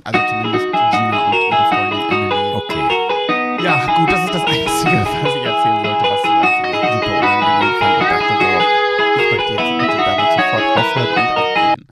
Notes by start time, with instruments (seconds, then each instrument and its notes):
0.14 clean electric guitar D#4 F#4
0.44 clean electric guitar E4 G#4
0.53 clean electric guitar D#4 F#4
0.73 clean electric guitar E4 G#4
0.93 clean electric guitar D#4 F#4
1.12 clean electric guitar E4 G#4
1.32 clean electric guitar F#4 A#4
1.52 clean electric guitar E4 G#4
1.72 clean electric guitar D#4 F#4
1.91 clean electric guitar E4 G#4
2.11 clean electric guitar D#4 F#4
2.31 clean electric guitar G#4 B4
2.70 clean electric guitar E4 G#4
2.90 clean electric guitar F#4 A#4
3.09 clean electric guitar G#4 B4
3.29 clean electric guitar B3 D#4
3.58 clean electric guitar E4 G#4
3.68 clean electric guitar D#4 F#4
3.88 clean electric guitar E4 G#4
4.08 clean electric guitar D#4 F#4
4.27 clean electric guitar E4 G#4
4.47 clean electric guitar E4 A#4
4.66 clean electric guitar E4 G#4
4.86 clean electric guitar D#4 F#4
5.06 clean electric guitar E4 G#4
5.25 clean electric guitar G#4 B4
5.45 clean electric guitar E4 G#4
5.84 clean electric guitar E4 G#4
6.04 clean electric guitar G#4 B4
6.24 clean electric guitar E4 G#4
6.43 clean electric guitar D#4 F#4
6.64 lead electric guitar D#5
6.73 clean electric guitar E4 G#4
6.83 clean electric guitar D#4 F#4
7.02 clean electric guitar E4 G#4
7.22 clean electric guitar D#4 F#4, lead electric guitar B4
7.42 clean electric guitar E4 G#4
7.61 clean electric guitar F#4 A#4, lead electric guitar A#4
7.81 clean electric guitar E4 G#4
8.01 clean electric guitar D#4 F#4, lead electric guitar G#4
8.20 clean electric guitar E4 G#4
8.40 clean electric guitar D#4 F#4
8.60 clean electric guitar G#4 B4
8.99 clean electric guitar E4 G#4
9.19 clean electric guitar F#4 A#4
9.39 clean electric guitar G#4 B4
9.58 clean electric guitar B3 E4
9.80 lead electric guitar E5
9.88 clean electric guitar E4 G#4
9.98 clean electric guitar D#4 F#4
10.18 clean electric guitar E4 G#4
10.38 clean electric guitar D#4 F#4, lead electric guitar C#5
10.57 clean electric guitar E4 G#4
10.77 clean electric guitar E4 A#4, lead electric guitar B4
10.97 clean electric guitar E4 G#4
11.16 clean electric guitar D#4 F#4, lead electric guitar D#5
11.36 clean electric guitar F#4 A#4
11.56 clean electric guitar E4 G#4